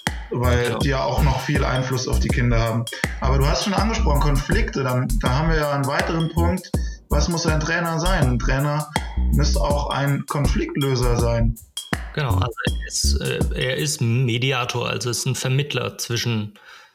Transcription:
0.07 finger snap, kick, open hi-hat, shaker
0.44 E2, shaker
0.65 open hi-hat, shaker
0.81 kick, open hi-hat, claves, shaker
1.17 B1, shaker
1.39 shaker
1.55 kick, open hi-hat, shaker
1.76 claves
1.92 shaker
2.13 B1, open hi-hat, shaker
2.29 kick, open hi-hat, shaker
2.50 E1
2.67 shaker
2.87 open hi-hat, claves, shaker
3.04 finger snap, kick, open hi-hat, shaker
3.24 B1
3.40 G#1, shaker
3.61 open hi-hat, claves, shaker
3.78 kick, open hi-hat
3.98 B1
4.15 E1, shaker
4.35 open hi-hat, shaker
4.51 E1, kick, open hi-hat, shaker
4.89 shaker
5.10 E1, open hi-hat, shaker
5.26 kick, open hi-hat, claves, shaker
5.47 E1
5.63 shaker
5.84 open hi-hat, shaker
5.99 finger snap, kick, open hi-hat, shaker
6.20 claves
6.37 E2, shaker
6.57 open hi-hat, shaker
6.74 kick, open hi-hat, shaker
7.11 B1, shaker
7.31 open hi-hat, shaker
7.48 kick, open hi-hat, shaker
7.85 shaker
8.05 E1, open hi-hat, claves, shaker
8.22 kick, open hi-hat, shaker
8.43 E1
8.60 shaker
8.80 open hi-hat, shaker
8.96 finger snap, kick, open hi-hat, claves, shaker
9.17 B1
9.33 shaker
9.54 E1, open hi-hat, shaker
9.70 kick, open hi-hat, shaker
9.91 claves
10.07 shaker
10.28 open hi-hat, shaker
10.45 F#1, kick, open hi-hat, shaker
10.81 claves, shaker
11.02 E1, open hi-hat, shaker
11.19 kick, open hi-hat, shaker
11.40 F#1
11.57 shaker
11.77 open hi-hat, claves, shaker
11.93 finger snap, kick, open hi-hat, shaker
12.30 F#2, shaker
12.52 shaker
12.67 kick, open hi-hat, claves, shaker
13.04 C#2, shaker
13.25 open hi-hat, shaker
13.41 kick, open hi-hat, shaker
13.61 claves
13.79 shaker

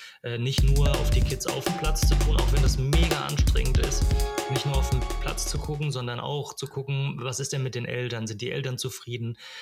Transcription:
0.58 G1, kick, closed hi-hat
0.68 closed hi-hat
0.76 closed hi-hat
0.86 D5, kick
0.94 snare, closed hi-hat
1.12 kick, open hi-hat
1.22 kick
1.30 closed hi-hat
1.48 snare, closed hi-hat
1.66 G5, snare, closed hi-hat
1.84 D1, closed hi-hat
2.02 G1, kick, closed hi-hat
2.12 snare
2.21 snare, closed hi-hat
2.39 snare, closed hi-hat
2.48 closed hi-hat
2.57 snare, closed hi-hat
2.66 kick
2.93 A#1, snare, closed hi-hat
3.03 snare
3.11 snare, closed hi-hat
3.29 closed hi-hat
3.39 kick
3.47 D#1 F#4 G#4 C#5 F5 C#6, kick, closed hi-hat
3.57 closed hi-hat
3.65 closed hi-hat
3.75 kick
3.83 snare, closed hi-hat
4.02 kick, open hi-hat
4.11 kick
4.20 closed hi-hat
4.38 snare, closed hi-hat
4.56 snare, closed hi-hat
4.74 A#1, closed hi-hat
4.92 D#1, kick, closed hi-hat
5.02 snare
5.10 snare, closed hi-hat
5.28 snare, closed hi-hat
5.38 closed hi-hat
5.46 snare, closed hi-hat
5.56 kick
5.64 kick, closed hi-hat
5.74 snare
5.83 snare, closed hi-hat
5.92 snare
6.00 A#1, snare, closed hi-hat
6.10 snare, closed hi-hat
6.14 A#1, snare, closed hi-hat
6.19 closed hi-hat
6.28 kick

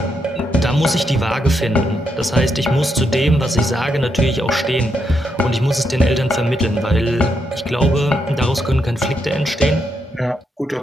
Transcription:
0.09 bombo rim
0.24 cowbell
0.39 djembe slap, djembe tone
0.54 bombo rim, bombo low, cowbell, high conga, djembe bass, low conga, shekere
0.70 bombo rim, shekere
0.85 bombo rim, cowbell, djembe tone, high conga, shekere
1.00 cowbell
1.15 djembe slap, djembe bass, low conga
1.31 bombo rim, cowbell, djembe slap, djembe tone
1.45 bombo low, djembe slap, high conga, shekere
1.61 cowbell, djembe slap
1.75 bombo rim, cowbell, djembe tone, djembe bass, low conga, shekere
1.91 bombo rim, djembe slap
2.06 bombo rim, cowbell, shekere
2.21 bombo rim, djembe slap, djembe tone, high conga, shekere
2.36 bombo low, cowbell, high conga, djembe bass, low conga, shekere
2.66 bombo rim, cowbell, djembe tone
2.82 cowbell, djembe slap
2.97 low conga, djembe bass, shekere
3.12 cowbell, djembe slap, djembe tone, shekere
3.28 bombo low, high conga
3.43 cowbell, high conga, shekere
3.57 bombo rim, djembe tone, djembe bass, low conga, shekere
3.73 bombo rim
3.88 cowbell
4.03 djembe slap, djembe tone
4.18 bombo low, cowbell, high conga, djembe bass, low conga, shekere
4.48 bombo rim, cowbell, djembe tone
4.63 cowbell, djembe slap
4.79 low conga, shekere
4.94 cowbell, djembe slap, djembe tone, shekere
5.10 bombo low, high conga
5.25 cowbell, high conga, shekere
5.39 bombo rim, cowbell, djembe tone, low conga, djembe bass, shekere
5.55 bombo rim
5.71 cowbell
5.85 djembe slap, djembe tone
6.00 bombo low, cowbell, high conga, djembe bass, low conga, shekere
6.30 bombo rim, cowbell, djembe tone
6.45 cowbell, djembe slap
6.60 djembe bass, low conga, shekere
6.75 cowbell, djembe slap, djembe tone
6.91 bombo low, high conga
7.06 cowbell, high conga, shekere
7.20 bombo rim, cowbell, djembe tone, djembe bass, low conga, shekere
7.37 bombo rim
7.51 cowbell
7.66 djembe slap, djembe tone
7.81 bombo low, cowbell, djembe slap, high conga, djembe bass, low conga, shekere
7.96 shekere
8.11 bombo rim, cowbell, djembe tone, high conga
8.27 cowbell, high conga
8.41 djembe slap, high conga, djembe bass, low conga, shekere
8.57 cowbell, djembe slap, djembe tone, high conga
8.72 bombo low, high conga
8.87 djembe bass
9.02 bombo rim, cowbell, low conga, djembe bass, shekere
9.17 high conga, djembe bass, shekere
9.32 cowbell, djembe slap, shekere
9.47 bombo rim, djembe slap, high conga
9.61 bombo low, cowbell, low conga, djembe bass, shekere

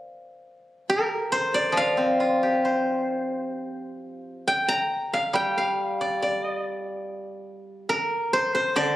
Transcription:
0.90 A#4
1.32 C5
1.54 D5
1.72 F3
1.77 F5
1.97 C4
2.20 F4
2.43 G4
2.65 C5
4.48 G5
4.68 A#5
5.13 F5
5.33 G3 G5
5.58 F5
6.01 D5
6.22 D5
7.89 A#4
8.33 C5
8.55 C5
8.76 D3 D5

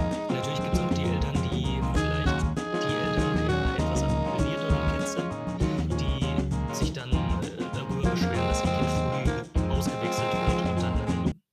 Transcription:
Already playing: G#3 D#4
0.11 muted clean electric guitar stroke, snare, closed hi-hat, high conga, shekere
0.29 F3 G#3 C4 F4, snare, shekere
0.42 A#2 D#3 G#3 C4, muted clean electric guitar stroke, closed hi-hat, shekere
0.59 muted clean electric guitar stroke, closed hi-hat, high conga, shekere
0.72 D#3 F3 F#3 G#3 C4 F4, kick, open hi-hat, low conga, shekere
0.90 F2, muted clean electric guitar stroke, snare, closed hi-hat, shekere
1.03 A#2 D#3 F3 G#3 A#3, closed hi-hat, high conga, shekere
1.20 muted clean electric guitar stroke, kick, closed hi-hat, shekere
1.34 F2 D#3 G#3 C4 F4, snare, closed hi-hat, low conga, shekere
1.51 D#2 F#3, muted clean electric guitar stroke, snare, closed hi-hat, shekere
1.63 C2 A#2 D#3 G#3 A#3, closed hi-hat, high conga, shekere
1.81 D#3 G#3 C4 F4, snare, high conga, shekere
1.94 D#2 D#3 D#4 G#4, muted clean electric guitar stroke, kick, closed hi-hat, high conga, low conga, shekere
2.12 muted clean electric guitar stroke, shekere
2.25 D#2 A#2 C#3 D#3 F#3 G#3 C#4 F4 F#4, kick, closed hi-hat, high conga, shekere
2.43 kick, closed hi-hat, high conga, shekere
2.57 D#4 G#4, muted clean electric guitar stroke, snare, high conga, shekere
2.73 F3 G#3 C#4 F4, snare, shekere
2.87 A#2 D#3 G#3 A#3, muted clean electric guitar stroke, closed hi-hat, shekere
3.04 muted clean electric guitar stroke, snare, high conga, shekere
3.17 D#3 F#3 G#3 C#4 F4, kick, open hi-hat, low conga, shekere
3.34 D#2, muted clean electric guitar stroke, snare, closed hi-hat, high conga, shekere
3.47 A#2 D#3 F#3 G#3 C#4 F#4, snare, closed hi-hat, high conga, shekere
3.65 muted clean electric guitar stroke, kick, snare, closed hi-hat, shekere
3.78 D#2 F#3 G#3 A#3 C#4 D#4 F4, snare, low conga, shekere
3.95 C#2 F#3, muted clean electric guitar stroke, snare, shekere
4.09 A#2 D#3 G#3 A#3, snare, high conga, shekere
4.25 F#3 G#3 C#4 F4, snare, closed hi-hat, high conga, shekere
4.38 D#3 G#3 C#4, muted clean electric guitar stroke, kick, closed hi-hat, high conga, low conga, shekere
4.57 muted clean electric guitar stroke, snare, shekere
4.69 D#2 A#2 C#3 D#3 F#3 G#3 A#3 C#4 F4, kick, closed hi-hat, high conga, low conga, shekere
4.86 kick, high conga, shekere
4.99 muted clean electric guitar stroke, snare, high conga, shekere
5.17 F3 G#3 C#4 F4, snare, shekere
5.30 A#2 D#3 G#3 D#4, muted clean electric guitar stroke, closed hi-hat, shekere
5.47 muted clean electric guitar stroke, snare, high conga, shekere
5.60 D#3 F#3 G#3 C#4 F4, kick, open hi-hat, low conga, shekere
5.77 D#2, muted clean electric guitar stroke, snare, closed hi-hat, high conga, shekere
5.90 A#2 D#3 F3 G#3 C#4, closed hi-hat, shekere
6.08 muted clean electric guitar stroke, kick, closed hi-hat, shekere
6.21 D#2 F#3 G#3 C#4 F4, snare, closed hi-hat, shekere
6.37 C#2 F#3, muted clean electric guitar stroke, snare, closed hi-hat, shekere
6.51 A#2 D#3 G#3 A#3, closed hi-hat, high conga, shekere
6.68 F#3 G#3 C#4 F4, snare, closed hi-hat, shekere
6.81 D#3, muted clean electric guitar stroke, kick, closed hi-hat, high conga, low conga, shekere
6.98 muted clean electric guitar stroke, closed hi-hat, shekere
7.12 F2 A#2 D#3 G#3 C4 F4, kick, closed hi-hat, high conga, shekere
7.29 kick, snare, closed hi-hat, high conga, shekere
7.42 muted clean electric guitar stroke, snare, closed hi-hat, high conga, shekere
7.59 F3 G#3 C4 F4, snare, closed hi-hat, shekere
7.73 A#2 D#3 G#3 C4, muted clean electric guitar stroke, closed hi-hat, shekere
7.89 muted clean electric guitar stroke, closed hi-hat, high conga, shekere
8.03 D#3 F3 F#3 G#3 A#3 C4 F4, kick, open hi-hat, low conga, shekere
8.20 F2 F3 A#3, muted clean electric guitar stroke, snare, closed hi-hat, high conga, shekere
8.33 A#2 D#3 F3 G#3 A#3 C4, closed hi-hat, high conga, shekere
8.51 muted clean electric guitar stroke, kick, shekere
8.64 F2 D#3 G#3 C4 F4, snare, closed hi-hat, low conga, shekere
8.80 D#2 F#3, muted clean electric guitar stroke, snare, shekere
8.95 A#2 D#3 G#3 C4, closed hi-hat, high conga, shekere
9.12 D#3 G#3 C4 F4, snare, closed hi-hat, shekere
9.25 D#3 F3 A#3, muted clean electric guitar stroke, kick, closed hi-hat, high conga, low conga, shekere
9.42 muted clean electric guitar stroke, closed hi-hat, shekere
9.55 F2 A#2 D#3 G#3 C4, muted clean electric guitar stroke, kick, closed hi-hat, shekere
9.73 kick, closed hi-hat, high conga, shekere
9.85 muted clean electric guitar stroke, snare, high conga, shekere
10.01 F3 G#3 C4 F4, snare, shekere
10.15 A#2 D#3 F3 G#3 C4, muted clean electric guitar stroke, closed hi-hat, shekere
10.33 muted clean electric guitar stroke, snare, high conga, shekere
10.46 D#3 F3 G#3 C4 F4, kick, open hi-hat, low conga, shekere
10.64 F2, muted clean electric guitar stroke, snare, closed hi-hat, shekere
10.77 A#2 D#3 F3 G#3 C4, snare, closed hi-hat, high conga, shekere
10.94 muted clean electric guitar stroke, kick, closed hi-hat, shekere
11.07 F2 D#3 G#3 C4, muted clean electric guitar stroke, snare, closed hi-hat, low conga, shekere
11.25 D#2 F#3, muted clean electric guitar stroke, snare, shekere

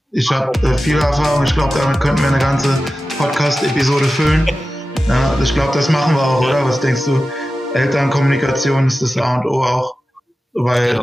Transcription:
0.54 A#1 A#2 D3 A#3 D4 F4 A#4, kick, clap, closed hi-hat, riser
0.66 closed hi-hat
0.78 open hi-hat
0.90 A#1 D4 F4 G4, closed hi-hat
1.01 kick, closed hi-hat
1.13 closed hi-hat
1.24 D#1 D#4 F4 D#5, clap, open hi-hat
1.36 closed hi-hat
1.47 D#3 A#3 D#4 F4 A#4, kick, clap, closed hi-hat
1.59 closed hi-hat
1.71 D#1 D#4 F4 C5, open hi-hat
1.83 D6, clap, closed hi-hat
1.94 kick, closed hi-hat
2.06 D#2 D#4 F4 A#4 C6, closed hi-hat
2.18 clap, open hi-hat
2.29 closed hi-hat
2.40 F1 F3 A3 C4 F4 G4 A4 C5 G5, kick, clap, closed hi-hat
2.52 closed hi-hat
2.64 clap, open hi-hat
2.76 F2 A3 C4 F4 G4 A4, closed hi-hat
2.87 kick, clap, closed hi-hat
2.99 closed hi-hat
3.10 G1 A#3 D4 G4 A4 G5, clap, open hi-hat
3.22 G5, closed hi-hat
3.33 G2 G3 A#3 D4 G4 A4 G5, kick, clap, closed hi-hat
3.45 clap, closed hi-hat
3.57 G1 A#3 D4 G4 A4 F5 G5, clap, open hi-hat
3.69 G5, clap, closed hi-hat
3.80 kick, clap, closed hi-hat
3.86 clap
3.92 G2 A#3 D4 G4 A4 D5, clap, closed hi-hat
3.98 clap
4.04 clap, open hi-hat
4.09 clap
4.15 clap, closed hi-hat
4.21 clap
4.25 A#1 F3 A#3 D4 F4 A#4, kick, snare
4.95 A#1 A#3 D4 F4 A#4, kick, crash

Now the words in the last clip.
Ich habe äh, viele Erfahrungen. Ich glaube, damit könnten wir eine ganze Podcast-Episode füllen. ja, ich glaube, das machen wir auch, oder? Was denkst du? Elternkommunikation ist das A und O auch, weil ja.